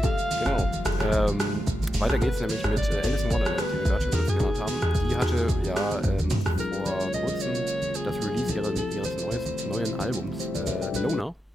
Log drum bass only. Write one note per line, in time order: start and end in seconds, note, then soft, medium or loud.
0.46 0.82 F1 loud
0.85 1.36 F1 loud
1.67 1.92 A1 medium
1.94 2.08 F1 medium
2.09 2.21 A1 loud
2.64 3.00 G1 medium
3.04 3.54 G1 loud
3.85 4.10 B1 loud
4.13 4.26 E2 loud
4.28 4.39 F#2 medium
4.82 5.18 E2 loud
5.22 5.72 E2 loud
6.04 6.17 F#2 loud
6.19 6.30 D#2 medium
6.46 6.57 E2 medium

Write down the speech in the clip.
Genau. Ähm, weiter geht's nämlich mit äh, Alice in Wonderland, die wir gerade schon kurz genannt haben. Die hatte ja ähm, vor kurzem das Release ihren, ihres neues, neuen Albums, äh, Loner,